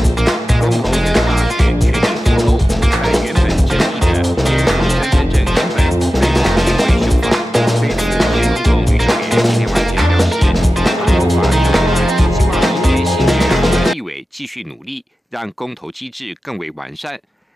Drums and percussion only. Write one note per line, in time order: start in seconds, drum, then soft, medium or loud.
0.04 kick medium
0.04 closed hi-hat medium
0.04 shaker medium
0.17 shaker soft
0.26 snare loud
0.26 clap loud
0.26 closed hi-hat medium
0.26 shaker soft
0.49 kick loud
0.49 closed hi-hat medium
0.49 shaker medium
0.62 shaker soft
0.71 closed hi-hat medium
0.71 shaker soft
0.84 snare soft
0.93 closed hi-hat medium
0.93 shaker medium
1.06 closed hi-hat soft
1.06 shaker soft
1.15 snare loud
1.15 clap loud
1.15 closed hi-hat medium
1.15 shaker soft
1.28 snare soft
1.37 closed hi-hat medium
1.37 shaker medium
1.50 shaker soft
1.59 kick loud
1.59 closed hi-hat medium
1.59 shaker soft
1.81 kick medium
1.81 closed hi-hat medium
1.81 shaker medium
1.94 shaker soft
2.03 snare loud
2.03 clap loud
2.03 closed hi-hat medium
2.03 shaker soft
2.15 snare soft
2.26 kick medium
2.26 closed hi-hat medium
2.26 shaker medium
2.38 snare medium
2.38 shaker soft
2.47 kick medium
2.47 closed hi-hat medium
2.47 shaker soft
2.59 kick medium
2.59 closed hi-hat medium
2.70 snare medium
2.70 shaker medium
2.82 kick medium
2.82 closed hi-hat medium
2.82 shaker soft
2.92 clap loud
2.92 closed hi-hat medium
2.92 shaker soft
3.04 snare soft
3.14 snare loud
3.14 open hi-hat medium
3.14 shaker medium
3.26 shaker soft
3.36 kick loud
3.36 closed hi-hat loud
3.36 shaker soft
3.49 snare medium
3.58 kick loud
3.58 closed hi-hat medium
3.58 shaker medium
3.70 shaker soft
3.80 snare loud
3.80 clap loud
3.80 closed hi-hat medium
3.80 shaker soft
4.02 kick medium
4.02 closed hi-hat medium
4.02 shaker medium
4.14 shaker soft
4.24 closed hi-hat medium
4.24 shaker soft
4.37 snare soft
4.45 closed hi-hat medium
4.45 shaker medium
4.58 closed hi-hat soft
4.58 shaker soft
4.67 snare loud
4.67 clap loud
4.67 closed hi-hat medium
4.67 shaker soft
4.81 snare soft
4.89 closed hi-hat medium
4.89 shaker medium
5.03 shaker soft
5.12 kick loud
5.12 closed hi-hat loud
5.12 shaker soft
5.34 kick loud
5.34 closed hi-hat medium
5.34 shaker medium
5.47 shaker soft
5.56 snare loud
5.56 clap loud
5.56 closed hi-hat loud
5.56 shaker soft
5.69 snare soft
5.78 kick medium
5.78 closed hi-hat medium
5.78 shaker medium
5.91 shaker soft
6.01 closed hi-hat medium
6.01 shaker soft
6.14 snare soft
6.23 snare loud
6.23 closed hi-hat medium
6.23 shaker medium
6.35 snare loud
6.35 closed hi-hat medium
6.35 shaker soft
6.44 snare loud
6.44 clap loud
6.44 closed hi-hat medium
6.44 shaker soft
6.57 snare loud
6.57 closed hi-hat medium
6.66 snare loud
6.66 closed hi-hat medium
6.66 shaker medium
6.78 snare loud
6.78 closed hi-hat medium
6.78 shaker soft
6.88 kick loud
6.88 closed hi-hat medium
6.88 shaker soft
7.01 snare medium
7.11 kick medium
7.11 closed hi-hat medium
7.11 shaker medium
7.23 shaker soft
7.31 snare loud
7.31 clap loud
7.31 closed hi-hat medium
7.31 shaker soft
7.54 snare loud
7.54 closed hi-hat medium
7.54 shaker medium
7.67 snare loud
7.67 closed hi-hat medium
7.67 shaker soft
7.76 closed hi-hat medium
7.76 shaker soft
7.89 snare soft
7.99 closed hi-hat medium
7.99 shaker medium
8.10 closed hi-hat soft
8.10 shaker soft
8.20 snare loud
8.20 clap loud
8.20 closed hi-hat medium
8.20 shaker soft
8.34 snare soft
8.43 closed hi-hat medium
8.43 shaker medium
8.56 shaker soft
8.64 kick loud
8.64 closed hi-hat medium
8.64 shaker soft
8.87 kick medium
8.87 closed hi-hat medium
8.87 shaker medium
9.00 shaker soft
9.09 snare loud
9.09 clap loud
9.09 closed hi-hat medium
9.09 shaker soft
9.21 snare soft
9.31 closed hi-hat medium
9.31 shaker medium
9.37 snare medium
9.37 closed hi-hat medium
9.44 snare medium
9.44 closed hi-hat medium
9.44 shaker soft
9.48 snare medium
9.48 closed hi-hat medium
9.54 closed hi-hat medium
9.54 shaker soft
9.66 snare soft
9.76 snare loud
9.76 closed hi-hat medium
9.76 shaker medium
9.88 shaker soft
9.98 clap loud
9.98 closed hi-hat medium
9.98 shaker soft
10.19 snare loud
10.19 closed hi-hat medium
10.19 shaker medium
10.32 shaker soft
10.41 kick loud
10.41 closed hi-hat medium
10.41 shaker soft
10.54 snare medium
10.63 kick loud
10.63 closed hi-hat medium
10.63 shaker medium
10.76 shaker soft
10.86 snare loud
10.86 clap loud
10.86 closed hi-hat medium
10.86 shaker soft
11.07 kick medium
11.07 closed hi-hat medium
11.07 shaker medium
11.20 shaker soft
11.30 closed hi-hat medium
11.30 shaker soft
11.42 snare soft
11.52 closed hi-hat medium
11.52 shaker medium
11.64 closed hi-hat soft
11.64 shaker soft
11.74 snare loud
11.74 clap loud
11.74 closed hi-hat medium
11.74 shaker soft
11.87 snare soft
11.96 closed hi-hat medium
11.96 shaker medium
12.09 shaker soft
12.18 kick loud
12.18 closed hi-hat medium
12.18 shaker soft
12.39 kick loud
12.39 closed hi-hat medium
12.39 shaker medium
12.53 shaker soft
12.62 snare loud
12.62 clap loud
12.62 closed hi-hat medium
12.62 shaker soft
12.75 snare soft
12.84 kick medium
12.84 closed hi-hat medium
12.84 shaker medium
12.97 shaker soft
13.06 closed hi-hat medium
13.06 shaker soft
13.19 snare soft
13.27 snare loud
13.27 closed hi-hat medium
13.27 shaker medium
13.40 snare loud
13.40 closed hi-hat medium
13.40 shaker soft
13.50 snare loud
13.50 clap loud
13.50 closed hi-hat medium
13.50 shaker soft
13.63 snare loud
13.63 closed hi-hat medium
13.72 snare loud
13.72 closed hi-hat medium
13.72 shaker medium
13.85 snare loud
13.85 closed hi-hat medium
13.85 shaker soft